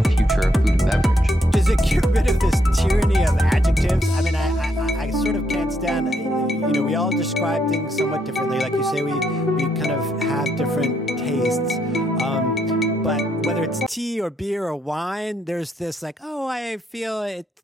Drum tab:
CC |----------------|----------------|x---------------|----------------|
HH |xxoxxxoxxxoxxxox|xxoxxxoxxxoxxxox|----------------|----------------|
CL |x--x-x--x-x--x-x|--x-x--x-x--x-x-|x-x--x-x--x-x--x|-x--x-x--x-x--x-|
BD |o---o---o---o---|o---o---o---o---|----------------|----------------|

CC |----------------|----------------|----------------|
HH |----------------|----------------|----------------|
CL |x--x-x--x-x--x-x|--x-x--x-x--x-x-|x-x--x-x--x-x--x|
BD |----------------|----------------|----------------|